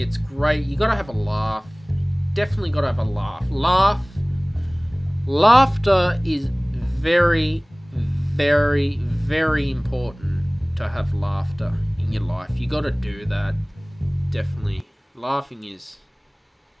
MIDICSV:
0, 0, Header, 1, 2, 480
1, 0, Start_track
1, 0, Key_signature, 3, "minor"
1, 0, Tempo, 757098
1, 1196, Time_signature, 4, 2, 24, 8
1, 9385, End_track
2, 0, Start_track
2, 0, Title_t, "Fingered electric bass"
2, 0, Program_c, 0, 33
2, 3, Note_on_c, 0, 33, 96
2, 139, Note_off_c, 0, 33, 0
2, 242, Note_on_c, 0, 35, 95
2, 464, Note_off_c, 0, 35, 0
2, 479, Note_on_c, 0, 35, 88
2, 617, Note_off_c, 0, 35, 0
2, 721, Note_on_c, 0, 32, 96
2, 944, Note_off_c, 0, 32, 0
2, 1198, Note_on_c, 0, 30, 97
2, 1562, Note_off_c, 0, 30, 0
2, 1588, Note_on_c, 0, 32, 86
2, 1673, Note_off_c, 0, 32, 0
2, 1679, Note_on_c, 0, 30, 91
2, 1817, Note_off_c, 0, 30, 0
2, 1830, Note_on_c, 0, 30, 83
2, 1913, Note_off_c, 0, 30, 0
2, 1921, Note_on_c, 0, 33, 91
2, 2058, Note_off_c, 0, 33, 0
2, 2159, Note_on_c, 0, 35, 107
2, 2383, Note_off_c, 0, 35, 0
2, 2401, Note_on_c, 0, 35, 91
2, 2539, Note_off_c, 0, 35, 0
2, 2639, Note_on_c, 0, 30, 94
2, 2863, Note_off_c, 0, 30, 0
2, 2882, Note_on_c, 0, 28, 89
2, 3105, Note_off_c, 0, 28, 0
2, 3119, Note_on_c, 0, 30, 97
2, 3483, Note_off_c, 0, 30, 0
2, 3510, Note_on_c, 0, 33, 81
2, 3594, Note_off_c, 0, 33, 0
2, 3601, Note_on_c, 0, 32, 81
2, 3739, Note_off_c, 0, 32, 0
2, 3747, Note_on_c, 0, 30, 82
2, 3833, Note_off_c, 0, 30, 0
2, 3840, Note_on_c, 0, 33, 94
2, 3978, Note_off_c, 0, 33, 0
2, 4081, Note_on_c, 0, 35, 91
2, 4305, Note_off_c, 0, 35, 0
2, 4320, Note_on_c, 0, 35, 93
2, 4458, Note_off_c, 0, 35, 0
2, 4563, Note_on_c, 0, 32, 90
2, 4786, Note_off_c, 0, 32, 0
2, 5044, Note_on_c, 0, 30, 95
2, 5406, Note_off_c, 0, 30, 0
2, 5432, Note_on_c, 0, 32, 92
2, 5516, Note_off_c, 0, 32, 0
2, 5521, Note_on_c, 0, 30, 84
2, 5659, Note_off_c, 0, 30, 0
2, 5671, Note_on_c, 0, 30, 75
2, 5755, Note_off_c, 0, 30, 0
2, 5765, Note_on_c, 0, 33, 90
2, 5901, Note_off_c, 0, 33, 0
2, 6003, Note_on_c, 0, 35, 100
2, 6226, Note_off_c, 0, 35, 0
2, 6243, Note_on_c, 0, 35, 94
2, 6380, Note_off_c, 0, 35, 0
2, 6485, Note_on_c, 0, 30, 87
2, 6707, Note_off_c, 0, 30, 0
2, 6726, Note_on_c, 0, 28, 80
2, 6948, Note_off_c, 0, 28, 0
2, 6964, Note_on_c, 0, 30, 105
2, 7326, Note_off_c, 0, 30, 0
2, 7353, Note_on_c, 0, 33, 80
2, 7436, Note_off_c, 0, 33, 0
2, 7441, Note_on_c, 0, 32, 80
2, 7579, Note_off_c, 0, 32, 0
2, 7591, Note_on_c, 0, 30, 82
2, 7676, Note_off_c, 0, 30, 0
2, 7678, Note_on_c, 0, 33, 102
2, 7818, Note_off_c, 0, 33, 0
2, 7920, Note_on_c, 0, 35, 89
2, 8145, Note_off_c, 0, 35, 0
2, 8161, Note_on_c, 0, 35, 96
2, 8299, Note_off_c, 0, 35, 0
2, 8401, Note_on_c, 0, 32, 97
2, 8625, Note_off_c, 0, 32, 0
2, 8882, Note_on_c, 0, 30, 96
2, 9245, Note_off_c, 0, 30, 0
2, 9273, Note_on_c, 0, 32, 90
2, 9357, Note_off_c, 0, 32, 0
2, 9362, Note_on_c, 0, 30, 88
2, 9385, Note_off_c, 0, 30, 0
2, 9385, End_track
0, 0, End_of_file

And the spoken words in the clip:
It's great. You gotta have a laugh. Definitely gotta have a laugh. Laugh Laughter is very, very, very important to have laughter in your life. You got to do that. Definitely, laughing is